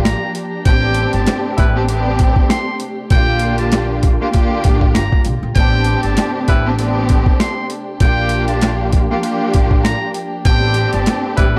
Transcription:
0.00 0.12 A1 medium
0.00 0.64 F3 medium
0.00 0.28 A#3 loud
0.00 0.64 A#3 medium
0.00 0.28 D4 medium
0.00 3.07 D4 medium
0.00 0.28 F4 medium
0.00 0.28 G4 loud
0.00 5.52 G4 medium
0.04 0.32 A#5 medium
0.04 snare loud
0.04 snare medium
0.04 closed hi-hat loud
0.35 closed hi-hat medium
0.65 1.04 A1 loud
0.65 3.09 C3 medium
0.65 3.09 A3 medium
0.65 1.65 B3 medium
0.65 1.66 C4 medium
0.65 1.66 D4 medium
0.65 1.66 G4 loud
0.65 1.11 G5 loud
0.65 kick loud
0.65 closed hi-hat medium
0.94 closed hi-hat medium
1.13 1.25 G1 loud
1.13 1.41 A5 medium
1.13 closed hi-hat medium
1.27 snare loud
1.27 snare medium
1.27 closed hi-hat loud
1.57 2.32 A1 medium
1.57 1.77 G3 medium
1.57 1.77 E4 medium
1.57 1.77 B4 loud
1.57 kick loud
1.57 closed hi-hat medium
1.74 1.86 B3 loud
1.74 1.86 C4 medium
1.74 1.87 D4 medium
1.74 1.87 G4 loud
1.87 2.73 B3 loud
1.87 2.73 C4 medium
1.87 2.74 D4 medium
1.87 2.74 G4 loud
1.87 closed hi-hat medium
2.19 kick loud
2.19 closed hi-hat medium
2.36 kick loud
2.50 2.77 C6 medium
2.50 snare loud
2.50 snare medium
2.50 closed hi-hat loud
2.80 closed hi-hat medium
3.10 4.16 A#1 loud
3.10 5.54 D3 medium
3.10 5.54 A#3 medium
3.10 4.11 A#3 loud
3.10 4.11 D4 medium
3.10 5.54 F4 medium
3.10 4.11 F4 medium
3.10 4.11 G4 loud
3.10 3.56 G5 loud
3.10 kick loud
3.10 closed hi-hat medium
3.39 closed hi-hat medium
3.58 3.86 A5 medium
3.58 closed hi-hat medium
3.72 snare loud
3.72 snare medium
3.72 closed hi-hat loud
4.03 kick loud
4.03 closed hi-hat medium
4.20 4.30 A#3 loud
4.20 4.30 D4 medium
4.20 4.31 F4 medium
4.20 4.31 G4 loud
4.31 5.17 A#3 loud
4.31 5.18 D4 medium
4.31 5.18 F4 medium
4.31 5.18 G4 loud
4.31 kick loud
4.31 closed hi-hat medium
4.64 4.89 A1 medium
4.64 kick medium
4.64 closed hi-hat medium
4.81 kick medium
4.95 5.08 G1 medium
4.95 5.22 A#5 medium
4.95 snare loud
4.95 snare medium
4.95 closed hi-hat loud
5.12 kick medium
5.25 5.39 B1 medium
5.25 closed hi-hat medium
5.43 5.53 A#1 medium
5.55 5.93 A1 loud
5.55 7.99 C3 medium
5.55 7.99 A3 medium
5.55 6.55 B3 medium
5.55 6.55 C4 medium
5.55 11.59 D4 medium
5.55 6.56 D4 medium
5.55 11.59 G4 medium
5.55 6.56 G4 loud
5.55 6.00 G5 loud
5.55 kick loud
5.55 closed hi-hat loud
5.84 closed hi-hat medium
6.03 6.15 G1 medium
6.03 6.31 A5 medium
6.03 closed hi-hat medium
6.17 snare loud
6.17 snare medium
6.17 closed hi-hat loud
6.48 7.22 A1 loud
6.48 6.68 G3 loud
6.48 6.68 E4 loud
6.48 6.68 B4 loud
6.48 kick loud
6.48 closed hi-hat medium
6.65 6.76 B3 medium
6.65 6.77 C4 medium
6.65 6.77 D4 medium
6.65 6.78 G4 loud
6.77 7.63 B3 loud
6.77 7.63 C4 medium
6.77 7.64 D4 medium
6.77 7.64 G4 loud
6.77 closed hi-hat medium
7.09 kick medium
7.09 closed hi-hat medium
7.26 kick medium
7.40 7.67 C6 medium
7.40 snare loud
7.40 snare medium
7.40 closed hi-hat loud
7.70 closed hi-hat medium
8.00 9.06 A#1 loud
8.00 10.44 F3 medium
8.00 10.43 A#3 medium
8.00 9.01 A#3 loud
8.00 9.01 D4 medium
8.00 9.01 F4 medium
8.00 9.01 G4 loud
8.00 8.46 G5 loud
8.00 kick loud
8.00 closed hi-hat loud
8.29 closed hi-hat medium
8.48 8.76 A5 medium
8.48 closed hi-hat medium
8.61 snare loud
8.61 snare medium
8.61 closed hi-hat loud
8.92 kick loud
8.92 closed hi-hat medium
9.10 9.20 A#3 loud
9.10 9.20 D4 medium
9.10 9.21 F4 medium
9.10 9.21 G4 loud
9.21 10.07 A#3 loud
9.21 10.08 D4 medium
9.21 10.08 F4 medium
9.21 10.08 G4 loud
9.21 closed hi-hat medium
9.54 9.92 A1 medium
9.54 kick medium
9.54 closed hi-hat medium
9.71 kick loud
9.84 10.12 A#5 medium
9.84 snare loud
9.84 snare medium
9.84 closed hi-hat loud
10.14 closed hi-hat medium
10.45 10.83 A1 loud
10.45 11.59 C3 medium
10.45 11.59 A3 medium
10.45 11.45 B3 medium
10.45 11.45 C4 medium
10.45 11.45 D4 medium
10.45 11.45 G4 loud
10.45 10.90 G5 loud
10.45 kick loud
10.45 closed hi-hat loud
10.74 closed hi-hat medium
10.93 11.04 G1 medium
10.93 11.21 A5 medium
10.93 closed hi-hat medium
11.06 snare loud
11.06 snare medium
11.06 closed hi-hat loud
11.37 11.59 A1 loud
11.37 11.57 G3 loud
11.37 11.57 E4 medium
11.37 11.57 B4 loud
11.37 kick loud
11.37 closed hi-hat medium
11.54 11.59 B3 medium
11.54 11.59 C4 medium
11.54 11.59 D4 medium
11.54 11.59 G4 loud

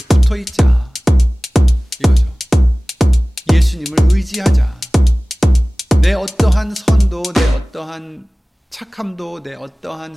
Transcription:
0.11 kick loud
0.11 closed hi-hat medium
0.23 closed hi-hat soft
0.47 closed hi-hat soft
0.59 kick loud
0.59 closed hi-hat medium
0.96 closed hi-hat soft
1.07 kick loud
1.07 closed hi-hat medium
1.20 closed hi-hat soft
1.44 closed hi-hat medium
1.56 kick loud
1.56 closed hi-hat medium
1.68 closed hi-hat soft
1.92 closed hi-hat medium
2.04 kick loud
2.04 closed hi-hat medium
2.17 closed hi-hat soft
2.41 closed hi-hat soft
2.52 kick loud
2.52 closed hi-hat medium
2.89 closed hi-hat medium
3.01 kick loud
3.01 closed hi-hat medium
3.13 closed hi-hat soft
3.38 closed hi-hat medium
3.49 kick loud
3.49 closed hi-hat medium
3.62 closed hi-hat soft
3.86 closed hi-hat medium
3.98 kick loud
3.98 closed hi-hat medium
4.10 closed hi-hat soft
4.34 closed hi-hat medium
4.46 kick loud
4.46 closed hi-hat medium
4.82 closed hi-hat medium
4.94 kick loud
4.94 closed hi-hat medium
5.07 closed hi-hat soft
5.31 closed hi-hat medium
5.43 kick loud
5.43 closed hi-hat medium
5.55 closed hi-hat soft
5.79 closed hi-hat medium
5.91 kick loud
5.91 closed hi-hat medium
6.04 closed hi-hat soft
6.28 closed hi-hat medium
6.40 kick loud
6.40 closed hi-hat medium
6.52 closed hi-hat soft
6.76 closed hi-hat medium
6.88 kick loud
6.88 closed hi-hat medium
7.00 closed hi-hat soft
7.25 closed hi-hat medium
7.36 kick loud
7.36 snare loud
7.36 clap medium

